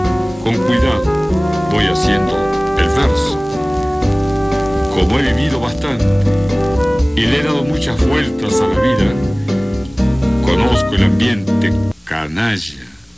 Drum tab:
HH |xxxxxxxx|xxxxxxxx|xxxxxxxx|xxxxxxxx|
SD |r-r---r-|--r--r--|r-r---r-|--r--r--|
BD |o--oo--o|o--oo--o|o--oo--o|o--oo--o|

HH |xxxxxxxx|xxxxxxxx|
SD |r-r---r-|--r--r--|
BD |o--oo--o|o--oo--o|